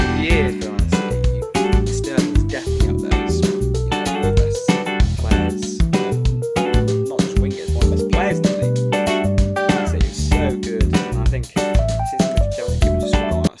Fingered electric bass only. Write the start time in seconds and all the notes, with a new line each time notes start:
0.00 E1
0.30 E1
0.62 muted fingered electric bass stroke
0.79 E2
0.93 muted fingered electric bass stroke
1.10 B1
1.55 muted fingered electric bass stroke
1.73 A1
2.18 muted fingered electric bass stroke
2.36 G1
2.67 D#1
2.80 E1
3.12 muted fingered electric bass stroke
3.29 E2
3.43 muted fingered electric bass stroke
3.61 B1
4.06 muted fingered electric bass stroke
4.23 G1
5.00 E1
5.18 D#1
5.31 E2
5.63 muted fingered electric bass stroke
5.80 E3
5.94 muted fingered electric bass stroke
6.12 B2
6.57 muted fingered electric bass stroke
6.74 A2
7.20 muted fingered electric bass stroke
7.37 G2
7.68 D#2
7.81 E2
8.13 muted fingered electric bass stroke
8.31 E3
8.45 muted fingered electric bass stroke
8.62 B2
9.07 muted fingered electric bass stroke
9.24 G2
9.70 muted fingered electric bass stroke
9.87 E2
10.18 D2
10.32 E1
10.63 muted fingered electric bass stroke
10.81 E2
10.94 muted fingered electric bass stroke
11.12 B1
11.57 muted fingered electric bass stroke
11.75 A1
12.19 muted fingered electric bass stroke
12.37 G1
12.68 D#1
12.82 E1
13.14 muted fingered electric bass stroke
13.31 E2
13.44 muted fingered electric bass stroke